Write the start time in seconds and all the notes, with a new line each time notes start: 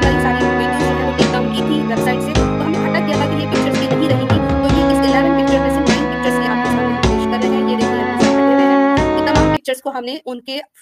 Already playing: B3 F#5
0.01 D#2 D#3 F#3 C#4 C#5 A5 D#6, kick, closed hi-hat
0.40 D#3 F#3 C#4, closed hi-hat
0.80 D#2 D#3 F#3 C#4, closed hi-hat
1.18 D#3 F#3 A3 C#4, snare, closed hi-hat
1.57 D#3 F#3 C#4, closed hi-hat
1.96 F#1 D#3 F#3 C#4, closed hi-hat
2.35 G#1 D#3 G#3 C4 C5 D#5 G#5, kick, closed hi-hat
2.74 D#3 G#3 C4, closed hi-hat
3.13 G#1 D#3 G#3 C4, closed hi-hat
3.52 D#3 G#3 C4, snare
3.74 snare
3.91 D#3 G#3 C4, high tom
4.10 mid tom
4.30 C2 D#3 G#3 C4 C#4, mid tom
4.49 floor tom
4.68 C#2 E3 B3 C#4 B4 E5 C#6, kick, splash
5.08 E3 B3 C#4, closed hi-hat
5.47 C#2 E3 B3 C#4, closed hi-hat
5.86 E3 B3 C#4, snare, closed hi-hat
6.25 E3 B3 C#4, closed hi-hat
6.64 E1 E3 B3 C#4, closed hi-hat
7.03 F#1 F#3 A3 C#4 A4 C#5 F#5, kick, closed hi-hat
7.42 F#3 A3 C#4, closed hi-hat
7.80 F#1 F#3 A3 B3 C#4, closed hi-hat
8.19 F#3 A3 C#4, snare, closed hi-hat
8.58 F#3 A3 C#4, closed hi-hat
8.96 F#1 F#3 A3 C#4 D#4, kick, closed hi-hat
9.34 G#1 D#3 G#3 C4 C5 D#5 G#5 D#6, kick, closed hi-hat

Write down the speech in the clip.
کئی ساری ویڈیوز جو ہے وہ ٹیک ڈاؤن کی تھی ویب سائٹ سے۔ تو ہمیں کھٹک گیا تھا کہ یہ پکچرس بھی نہیں رہیں گی۔ تو یہ اس الیون پکچر میں سے نائن پکچرس یہ آپ کے سامنے ہم پیش کر رہے ہیں۔ یہ دیکھیں ان کے ساتھ بیٹھے ہوئے ہیں۔ ہیں۔ یہ تمام پکچرس کو ہم نے ان کے